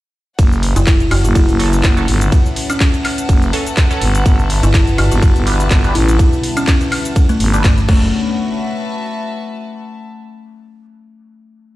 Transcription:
0.39 F#1 A3 C#4 F#4 C#5 F#5, kick, closed hi-hat, ride, cabasa
0.46 B4
0.52 cabasa
0.62 E5, open hi-hat
0.76 F#1 E4, closed hi-hat, cabasa
0.87 kick, clap, closed hi-hat, ride, cabasa
1.00 A5, closed hi-hat, cabasa
1.11 F#1 F#4, open hi-hat, high woodblock
1.24 F#1 F#4, closed hi-hat, cabasa
1.35 E4, kick, closed hi-hat, ride, cabasa
1.49 F#1, closed hi-hat, cabasa
1.60 F#3 C#4 A4, open hi-hat
1.73 closed hi-hat, cabasa
1.84 F#1, kick, clap, closed hi-hat, ride, cabasa
1.97 F#3 C#4 A4, closed hi-hat, cabasa
2.08 G1, open hi-hat
2.21 closed hi-hat, cabasa
2.32 kick, closed hi-hat, ride, cabasa
2.46 cabasa
2.56 open hi-hat
2.70 C#4, closed hi-hat, cabasa, high woodblock
2.80 C#4, kick, clap, closed hi-hat, ride, cabasa
2.94 closed hi-hat, cabasa
3.04 clap, open hi-hat, high woodblock
3.18 closed hi-hat, cabasa
3.29 F#1, kick, closed hi-hat, ride, cabasa
3.42 closed hi-hat, cabasa
3.53 F#3 C#4 A4, open hi-hat
3.66 closed hi-hat, cabasa
3.77 kick, clap, closed hi-hat, ride, cabasa
3.91 F#3 C#4 A4, closed hi-hat, cabasa
4.01 G1, open hi-hat
4.15 closed hi-hat, cabasa
4.26 G1 B3 D4 G4 D5, kick, closed hi-hat, ride, cabasa
4.39 cabasa
4.50 open hi-hat
4.63 G1 E4, closed hi-hat, cabasa
4.74 kick, clap, closed hi-hat, ride, cabasa
4.87 closed hi-hat, cabasa
4.98 G1 F#4, open hi-hat, high woodblock
5.12 G1 F#4, closed hi-hat, cabasa
5.22 kick, closed hi-hat, ride, cabasa
5.36 G1, closed hi-hat, cabasa
5.47 G3 D4 B4, open hi-hat
5.60 closed hi-hat, cabasa
5.71 G1, kick, clap, closed hi-hat, ride, cabasa
5.84 G3 D4 B4, closed hi-hat, cabasa
5.95 A1 E4, open hi-hat
6.08 closed hi-hat, cabasa
6.19 kick, closed hi-hat, ride, cabasa
6.33 cabasa
6.43 open hi-hat
6.57 C#4, closed hi-hat, cabasa, high woodblock
6.67 C#4, kick, clap, closed hi-hat, ride, cabasa
6.81 closed hi-hat, cabasa
6.92 clap, open hi-hat, high woodblock
7.05 closed hi-hat, cabasa
7.16 kick, closed hi-hat, ride, cabasa
7.29 A3, closed hi-hat, cabasa
7.40 G1, open hi-hat
7.53 G3 D4 B4, closed hi-hat, cabasa
7.64 G1, kick, clap, closed hi-hat, ride, cabasa
7.78 closed hi-hat, cabasa
7.89 F#1 F#3 A3 C#4 F#4 A4, kick, crash
7.97 B4
8.02 A3
8.28 E5
8.35 A5

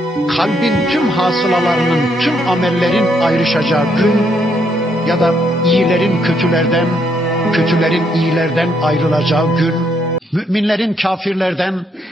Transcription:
Already playing: E3 F#4 B4 B5 D6
0.16 D3
0.43 C#4
1.01 B2 B3
1.70 E3
2.21 B4
2.38 C#4
2.46 B3
2.56 A3
2.66 B3
2.75 B3
2.90 C#5
3.34 A3
3.99 G#4
5.07 G#3
5.20 B4
5.64 A3
5.72 B3
6.80 E3
7.45 G#3

